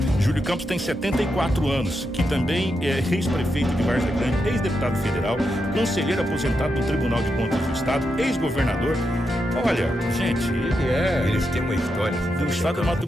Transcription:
Already playing: G3 A#3 D4 C5
0.07 G1 G2, kick, closed hi-hat, shaker
0.25 shaker
0.42 muted clean electric guitar stroke, muted picked electric bass stroke, closed hi-hat
0.79 closed hi-hat
1.12 C2 C3, snare, closed hi-hat, shaker
1.49 G1 G2, kick, closed hi-hat
1.85 closed hi-hat
2.18 F2 F3, kick, closed hi-hat, shaker
2.55 closed hi-hat
2.91 closed hi-hat
3.08 shaker
3.25 F1 F2, snare, shaker
3.43 shaker
3.61 snare
3.79 snare
3.96 A#1 A#2, snare
4.14 snare, shaker
4.31 G1 G2 D3 G3 A#3 D4 G4 D5 G5, kick, closed hi-hat
4.67 G3 A#3 D4 E4 G4, closed hi-hat
5.02 G3 A#3 D4 F4 G4, closed hi-hat
5.37 G2 G3 A#3 D4 G4, snare, closed hi-hat
5.72 G3 A#3 D4 G4 A4, closed hi-hat
6.08 G3 A#3 D4 G4, closed hi-hat
6.43 C2 C3 E3 G3 D4 G4 E5 C6, kick, closed hi-hat
6.79 G3 D4 G4, closed hi-hat
7.15 E3 G3 D4 G4, closed hi-hat
7.51 C3 G3 D4 E4 G4, snare, closed hi-hat
7.86 E3 G3 D4 G4, closed hi-hat
8.21 G3 D4 G4, closed hi-hat
8.57 A#1 A#2 F3 A#3 C4 D4 F4 C5, kick, closed hi-hat
8.92 A#3 C4 E4 F4, closed hi-hat
9.27 F3 A#3 C4 F4, closed hi-hat
9.63 A#2 A#3 C4 F4 G4, snare, closed hi-hat
9.98 F3 A#3 C4 F4 A4, closed hi-hat
10.34 A#3 C4 F4 G4, closed hi-hat
10.42 F4
10.49 G4
10.69 F1 F2 C3 F3 A3 C4 F4 A4, kick, closed hi-hat
11.04 F3 A3 C4 F4, closed hi-hat
11.40 F3 A3 C4 F4, closed hi-hat
11.76 F2 F3 A3 C4 F4, snare, closed hi-hat
12.11 F3 A3 C4 F4, closed hi-hat
12.47 F3 A3 C4 F4, closed hi-hat
12.82 G1 G2 D3 G3 A#3 D4 G4 D5 G5 D6, kick, closed hi-hat, shaker

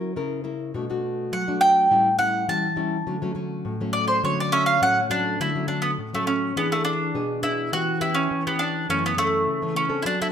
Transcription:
Already playing: F#3 C#4 E4 A#4
0.16 C#3 C#4 E4 A#4
0.44 C#4 E4 A#4
0.74 B2 A3 D4 F#4
0.90 A3 D4 F#4
1.32 F#3 F#5
1.48 A3 D4 F#4
1.61 G5
1.90 A2 G3 C#4 E4
2.18 G3 C#4 E4 F#5
2.48 E3 G3 C#4 E4 A5
2.76 G3 C#4 E4
3.07 D3 F#3 A3 C#4
3.22 F#3 A3 C#4
3.35 F#3 A3 C#4
3.65 A2
3.81 F#3 A3 C#4
3.93 D5
4.08 C5
4.23 D3 F#3 A3 C#4 C#5
4.40 D5
4.52 C#4 E5
4.66 F5
4.81 A2 F#3 A3 C#4 F#5
5.10 F#3 A3 C#4 D4
5.40 D3 F#3 A3 C#4 E4
5.55 F#3 A3 C#4
5.68 F#3 A3 C#4 D4
5.82 B3
5.98 A2
6.13 F#3 A3 C#4
6.27 C#4
6.56 E3 B3 D4 G#4
6.72 A3
6.85 D4
7.14 B2 B3 D4 G#4
7.42 B3 D4 E4 G#4
7.72 E3 B3 C#4 F#4 G4
8.01 B3 C#4 E4 G4
8.15 C#4
8.31 E3
8.46 B3 C#4 G4
8.59 D4
8.89 F#2 E3 A3 C#4
9.06 B3
9.17 E3 A3 C#4
9.47 C#3
9.62 E3 A3 C#4
9.76 C#4
9.89 C4 D4 A4
10.02 F#3 D4 E4
10.21 C4 D4 E4 A4

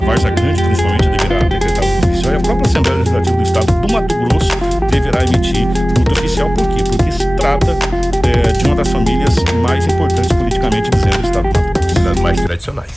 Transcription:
Already playing: C2 F3 G#3 C4 F4 G4 C5 G5
0.17 F2, kick, closed hi-hat
0.37 F4, closed hi-hat
0.58 G4, closed hi-hat
0.79 G#4, closed hi-hat
0.99 F1 G4, kick
1.20 clap, closed hi-hat
1.30 F4
1.41 F1, kick
1.51 G4
1.61 G#4, closed hi-hat
1.68 closed hi-hat
1.75 closed hi-hat
1.82 G4, open hi-hat
1.98 F3 G#3
2.03 F1 C4 F4, kick, closed hi-hat
2.23 G4, closed hi-hat
2.44 G#4, closed hi-hat
2.65 C2, kick, closed hi-hat
2.75 F2 A#4, kick
2.85 A#4, clap, closed hi-hat
3.06 G#4, closed hi-hat
3.27 G4, closed hi-hat
3.48 closed hi-hat
3.55 closed hi-hat
3.61 closed hi-hat
3.68 F1 F4, kick, closed hi-hat
3.89 D#1 G4, closed hi-hat
4.10 G#4, closed hi-hat
4.30 F1 G4, kick, closed hi-hat
4.41 F1, kick
4.51 clap, closed hi-hat
4.61 F4
4.71 G#1, closed hi-hat
4.82 G4
4.92 F1 G#4, kick, closed hi-hat
5.13 F2 G4, kick, closed hi-hat
5.20 closed hi-hat
5.27 F3, closed hi-hat
5.32 F1 G#3 C4 F4, kick, closed hi-hat
5.38 F4
5.54 G4, closed hi-hat
5.75 G#4, closed hi-hat
5.96 C2, kick, closed hi-hat
6.06 F1 A#4, kick
6.17 A#4, clap, closed hi-hat
6.37 G#4, closed hi-hat
6.58 G4, closed hi-hat
6.79 closed hi-hat
6.86 closed hi-hat
6.92 closed hi-hat
6.99 F1 F4, kick, closed hi-hat
7.20 G4, closed hi-hat
7.41 G#4, closed hi-hat
7.61 F1 G4, kick, open hi-hat
7.82 clap, closed hi-hat
7.92 F4
8.03 closed hi-hat
8.13 G4, closed hi-hat
8.24 G#1 G#4, kick, closed hi-hat
8.34 F1, kick
8.44 F1 G4, kick, closed hi-hat
8.49 closed hi-hat
8.55 closed hi-hat
8.60 F3 G#3, closed hi-hat
8.65 F1 C4 F4, kick, closed hi-hat
8.86 G4, closed hi-hat
9.06 G#4, closed hi-hat
9.27 C2, kick, closed hi-hat
9.37 F2 A#4, kick
9.48 A#4, clap, closed hi-hat
9.68 G#4, closed hi-hat
9.89 G4, closed hi-hat
10.10 closed hi-hat
10.17 closed hi-hat
10.23 closed hi-hat
10.30 F1 F4, kick, closed hi-hat
10.51 D#1 G4, closed hi-hat
10.72 G#4, closed hi-hat
10.92 F1 G4, kick, closed hi-hat
11.03 F1, kick
11.13 clap, closed hi-hat
11.24 F4
11.33 G#1, closed hi-hat
11.44 G4
11.55 F1 G#4, kick, closed hi-hat
11.75 F2 G4, kick, closed hi-hat
11.82 closed hi-hat
11.89 F3, closed hi-hat
11.94 F1 G#3 C4 F4, kick, closed hi-hat
12.00 F4
12.17 G4, closed hi-hat
12.37 G#4, closed hi-hat

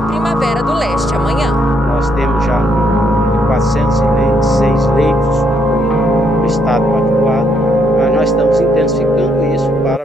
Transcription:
Already playing: A1 C#3 G#4 A#4
0.70 C5
2.91 G#2
4.56 G#2
5.91 D#3

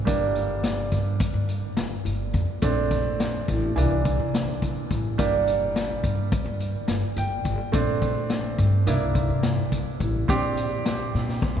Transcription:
0.05 G1 G3 A#3 D4, kick, closed hi-hat
0.35 closed hi-hat
0.64 snare, closed hi-hat
0.92 G2, kick, snare, closed hi-hat
1.20 kick, closed hi-hat
1.33 G2
1.49 closed hi-hat
1.77 G1, snare, closed hi-hat
2.05 G1, closed hi-hat
2.33 F2, kick, closed hi-hat
2.62 A#1 A3 C4 D4, kick, closed hi-hat, shaker
2.91 kick, snare, closed hi-hat
3.20 snare, closed hi-hat
3.48 A1, kick, snare, closed hi-hat
3.76 C2 E3 A#3 D4, closed hi-hat
3.91 C2
4.05 kick, closed hi-hat, shaker
4.19 C3
4.34 snare, closed hi-hat
4.62 kick, closed hi-hat
4.91 A1, kick, closed hi-hat
5.18 G1 G3 A#3 D4, kick, closed hi-hat, shaker
5.47 closed hi-hat
5.76 snare, closed hi-hat
6.03 G2, kick, closed hi-hat
6.32 kick, closed hi-hat
6.45 G2
6.60 closed hi-hat, shaker
6.88 G1, snare, closed hi-hat
7.16 G1 G5, closed hi-hat
7.45 G1, kick, closed hi-hat
7.72 A#1 A3 C4 D4, kick, closed hi-hat, shaker
8.02 kick, closed hi-hat
8.30 snare, closed hi-hat
8.58 G2, kick, closed hi-hat
8.87 C2 A#3 D4 E4, closed hi-hat
9.01 C2
9.15 kick, closed hi-hat, shaker
9.30 C3
9.43 snare, closed hi-hat
9.72 kick, closed hi-hat
10.00 A1, kick, closed hi-hat
10.28 A#1 C4 D4 G4, kick, closed hi-hat, shaker
10.57 closed hi-hat
10.86 snare, closed hi-hat
11.14 A#2, snare
11.28 snare
11.42 kick, snare, shaker
11.56 A#2, high tom

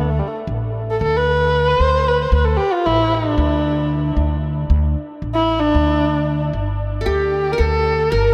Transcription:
Already playing: D2
0.00 B3
0.10 A3
0.19 G3
0.27 A3
0.47 A1
0.90 A4
1.01 D2 A4
1.17 B4
1.68 B4
1.80 D2 C5
2.08 B4
2.22 C5
2.32 D2 B4
2.45 A4
2.57 G4
2.73 F4
2.86 A1 E4
3.14 D#4
3.28 D4
3.38 D2
4.17 D2
4.70 D2
5.22 A1
5.35 E4
5.61 D4
5.75 D2
6.53 G1
7.01 A4
7.06 D2 G4
7.52 A#4
7.58 D2 A4
8.10 G1 A#4

